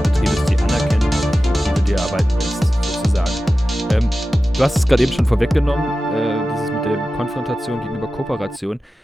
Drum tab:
HH |xxoxxxoxxxoxxxox|xxoxxxoxxxoxxxox|xxoxxxoxxxoxxxox|----------------|
BD |o---o---o---o---|o---o---o---o---|o---o---o---o---|o--o------------|

HH |----------------|
BD |----------------|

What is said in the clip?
Betriebes die Anerkennung, die du dir erarbeiten willst, sozusagen. Ähm, du hast es gerade eben schon vorweggenommen, äh, dieses mit der Konfrontation gegenüber Kooperation.